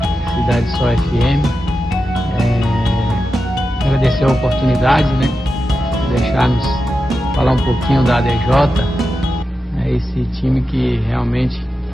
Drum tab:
RD |xxxxxxxx|xxxxxxxx|xxxxxxxx|xxxxxxxx|
HH |--------|--------|-------o|p-------|
SD |--o---o-|-oo---o-|-oo---o-|--o---o-|
BD |o---oo-o|o---o--o|oo--oo-o|o---o--o|

RD |xxxxxxxx|
HH |--------|
SD |--o---o-|
BD |o---oo-o|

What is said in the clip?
Cidade Só FM. É, agradecer a oportunidade, né, de deixar-nos falar um pouquinho da ADJ, né, esse time que realmente